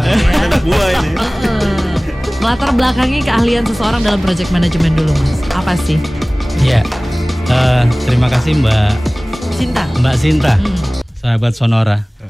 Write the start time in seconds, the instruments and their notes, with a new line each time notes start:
Already playing: detuned saw bass C2, cello section E3 G3 C4 G4
0.01 tambourine
0.10 cross-stick
0.18 detuned saw bass C2, closed hi-hat
0.36 cross-stick, closed hi-hat
0.53 kick, cross-stick, closed hi-hat
0.72 detuned saw bass C2, cross-stick
0.82 closed hi-hat
0.89 closed hi-hat
0.99 cross-stick, tambourine
1.07 kick
1.17 cross-stick
1.21 detuned saw bass B1, clap
1.25 closed hi-hat
1.34 cross-stick
1.42 detuned saw bass D2, tambourine
1.60 cross-stick, closed hi-hat
1.78 cross-stick, closed hi-hat
1.90 cello section D4
1.96 detuned saw bass C2, kick, cross-stick, closed hi-hat
2.24 cross-stick, closed hi-hat
2.32 closed hi-hat
2.42 cross-stick, tambourine
2.49 kick
2.60 cross-stick
2.67 clap, closed hi-hat
2.85 cross-stick, tambourine
3.02 detuned saw bass C2, cross-stick, closed hi-hat
3.21 cross-stick, closed hi-hat
3.38 kick, closed hi-hat, noise sweep
3.48 cross-stick
3.56 detuned saw bass G1
3.66 cross-stick, closed hi-hat
3.74 closed hi-hat
3.83 cross-stick, tambourine
3.91 kick
4.09 cross-stick, clap, closed hi-hat
4.27 cross-stick, tambourine
4.37 closed hi-hat
4.44 cross-stick, closed hi-hat
4.62 kick, closed hi-hat
4.71 cross-stick
4.80 detuned saw bass D2, cello section F4, kick, cross-stick, closed hi-hat
4.90 cello section A3
4.98 cross-stick
5.07 cello section A4, closed hi-hat
5.15 cross-stick, closed hi-hat
5.26 tambourine
5.33 kick
5.43 cross-stick
5.51 clap, closed hi-hat
5.60 cross-stick
5.68 tambourine
5.79 cross-stick
5.86 detuned saw bass D2, closed hi-hat
6.04 cross-stick, closed hi-hat
6.22 kick, cross-stick, closed hi-hat
6.40 detuned saw bass D2, cross-stick
6.50 closed hi-hat
6.58 closed hi-hat
6.67 cross-stick, tambourine
6.75 kick
6.85 cross-stick
6.93 clap, closed hi-hat
7.03 cross-stick
7.11 detuned saw bass E2, tambourine
7.29 cross-stick, closed hi-hat
7.46 cross-stick, closed hi-hat
7.49 cross-stick
7.51 cross-stick
7.54 cross-stick
7.56 cross-stick
7.58 cross-stick
7.60 cross-stick
7.62 cross-stick, closed hi-hat
7.63 detuned saw bass D2, kick, cross-stick
7.91 cross-stick, closed hi-hat
8.00 closed hi-hat
8.09 cross-stick, tambourine
8.17 kick
8.27 cross-stick
8.35 clap, closed hi-hat
8.52 cross-stick, tambourine
8.71 detuned saw bass D2, cross-stick, closed hi-hat
8.89 cross-stick, closed hi-hat
9.05 kick, closed hi-hat
9.16 cross-stick
9.33 cross-stick, closed hi-hat
9.41 detuned saw bass E2, closed hi-hat
9.51 cross-stick, tambourine
9.59 kick
9.77 cross-stick, clap, closed hi-hat
9.94 cross-stick, tambourine
10.12 detuned saw bass D2, cross-stick, closed hi-hat
10.30 closed hi-hat
10.40 cross-stick
10.48 detuned saw bass C2, cello section E3, kick, cross-stick, closed hi-hat
10.53 cello section G3 C4
10.65 cross-stick
10.76 closed hi-hat
10.84 cross-stick, closed hi-hat
10.93 cello section G4, tambourine